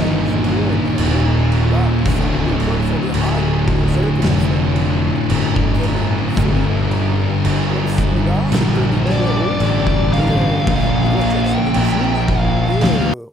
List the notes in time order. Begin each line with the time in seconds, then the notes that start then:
Already playing: G1 D#2 A#2 D#3
0.44 crash
0.98 D#1, crash
1.52 crash
2.05 D1 D2 A2 D3, kick, crash
2.60 crash
3.14 D1, crash
3.68 kick, crash
4.21 F1 D2 A2 D3, snare, crash
4.76 crash
5.30 G1, crash
5.56 kick
5.83 crash
6.36 G1 G2 D3 G3, kick, crash
6.91 crash
7.44 G1, crash
7.98 kick, crash
8.52 A#1 G2 D3 G3, snare, crash
9.06 D5, snare, crash
9.60 A1, crash
9.87 kick
10.13 F5, crash
10.66 A#1 A#2 F3 A#3, kick, crash
11.21 crash
11.47 G5
11.74 A#1, crash
12.28 kick, crash
12.41 F5
12.81 D2 A#2 F3 A#3 F5, snare, crash